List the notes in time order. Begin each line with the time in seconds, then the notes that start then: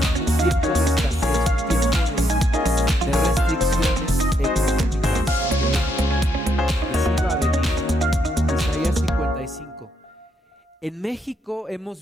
Already playing: D#2 D#3 A#3 C#4 F#4
0.03 D#5, kick, snare, clap, closed hi-hat, shaker
0.15 C#4, shaker
0.27 D#2, muted clean electric guitar stroke, open hi-hat, shaker
0.39 D#4 F5, shaker
0.51 kick, closed hi-hat, shaker
0.63 C#4 D#4 F#4 A#4 C#5, shaker
0.75 D#2, muted clean electric guitar stroke, open hi-hat, shaker
0.87 C#4, shaker
0.98 A#3, kick, snare, clap, closed hi-hat, shaker
1.11 D#2, shaker
1.22 A#1 G#3 C#4 F4 G#4 A#4 C#5, muted clean electric guitar stroke, open hi-hat, shaker
1.34 A#3, shaker
1.46 F5, kick, closed hi-hat, shaker
1.58 muted clean electric guitar stroke, shaker
1.70 A#1 C#4 C#5, open hi-hat, shaker
1.82 A#3, shaker
1.93 F5, muted clean electric guitar stroke, kick, snare, clap, closed hi-hat, shaker
2.06 shaker
2.18 A#1 C#4, open hi-hat, shaker
2.30 D#4 G#5, shaker
2.41 muted clean electric guitar stroke, kick, closed hi-hat, shaker
2.53 C#4 D#4 F4 G#4 A#4 D#5, shaker
2.65 A#1 C#4, open hi-hat, shaker
2.77 shaker
2.88 kick, snare, clap, closed hi-hat, shaker
3.01 A#1 F4, shaker
3.13 A#1 C#4 F4 G#4 A#4 C#5, muted clean electric guitar stroke, open hi-hat, shaker
3.25 G#4, shaker
3.37 F3 C4 D#4 F4 A4 C5 F5, kick, closed hi-hat, shaker
3.49 shaker
3.61 F1 C5, muted clean electric guitar stroke, open hi-hat, shaker
3.73 C4, shaker
3.83 C5, kick, snare, clap, closed hi-hat, shaker
3.96 C4, shaker
4.08 F1, muted clean electric guitar stroke, open hi-hat, shaker
4.20 D#4 D#5, shaker
4.32 G#3 F#4, kick, closed hi-hat, shaker
4.44 C4 D#4 F#4 G#4 C5 D#5, shaker
4.56 G#1, muted clean electric guitar stroke, open hi-hat, shaker
4.68 C4 C5, shaker
4.80 A#3, kick, clap, closed hi-hat, high tom, shaker
4.92 G#1, shaker
5.03 G#1 C4 D#4 F#4 G#4 C5, muted clean electric guitar stroke, mid tom, open hi-hat, shaker
5.15 A#3, floor tom, shaker
5.27 C#3 G#3 C#4 F4 G#4 C5 F5, kick, closed hi-hat, downlifter
5.39 muted clean electric guitar stroke
5.51 C#2 C#4 C#5, closed hi-hat
5.63 A#3
5.74 C#4 F4 G#4 C5 F5, muted clean electric guitar stroke, kick, snare, clap, closed hi-hat
5.99 C#2 C4, closed hi-hat
6.11 C#4 G#5
6.22 muted clean electric guitar stroke, kick, closed hi-hat
6.35 C#4
6.46 C#2 C4, closed hi-hat
6.58 C#4 F4 G#4 C5
6.69 kick, snare, clap, closed hi-hat
6.82 D#4
6.94 D#2 D#3 A#3 C#4 D#4 F#4 A#4 C#5, muted clean electric guitar stroke, closed hi-hat
7.06 D#2 F4
7.18 D#4 F#5, kick, closed hi-hat, shaker
7.30 shaker
7.42 D#2 D#5, muted clean electric guitar stroke, closed hi-hat, shaker
7.53 C#4, shaker
7.64 D#4 F#4 A#4 C#5 D#5, kick, snare, clap, closed hi-hat, shaker
7.77 C#4, shaker
7.89 D#2, muted clean electric guitar stroke, closed hi-hat, shaker
8.01 D#4 F5, shaker
8.13 kick, closed hi-hat, shaker
8.25 D#4, shaker
8.37 D#2, muted clean electric guitar stroke, closed hi-hat, shaker
8.48 C#4 D#4 F#4 A#4 C#5, shaker
8.60 A#3, kick, snare, clap, closed hi-hat, shaker
8.73 shaker
8.84 C#2, muted clean electric guitar stroke, closed hi-hat, shaker
8.96 D#2 A#3, shaker
9.08 A#1 A#2 A#3 C#4 F4 G#4 A#4 C#5 F5, kick, floor tom